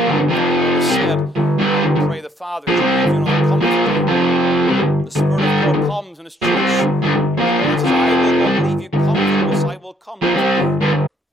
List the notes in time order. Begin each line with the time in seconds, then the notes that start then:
0.07 G2 D3
0.19 G2 D3
0.29 F2 C3 F3
0.89 C3 G3
1.01 G2 D3
1.36 G2 D3
1.59 G2 D3 G3
1.84 G2 D3
1.96 G2 D3
2.67 A#2 F3
2.79 C3 G3 C4
3.04 G2 D3
3.26 G2 D3
3.39 G2 D3
3.61 A#2 F3 A#3
3.85 G2 D3
3.97 G2 D3
4.07 F2 C3 F3
4.68 C3 G3
4.80 G2 D3
5.16 G2 D3
5.38 G2 D3 G3
5.62 G2 D3
5.74 G2 D3
6.42 A#2 F3
6.55 C3 G3 C4
6.79 G2 D3
7.02 G2 D3
7.15 G2 D3
7.37 A#2 F3 A#3
7.61 G2 D3
7.74 G2 D3
7.84 F2 C3 F3
8.44 C3 G3
8.56 G2 D3
8.93 G2 D3
9.15 G2 D3 G3
9.40 G2 D3
9.51 G2 D3
10.22 A#2 F3
10.35 C3 G3 C4
10.57 G2 D3
10.81 G2 D3
10.92 G2 D3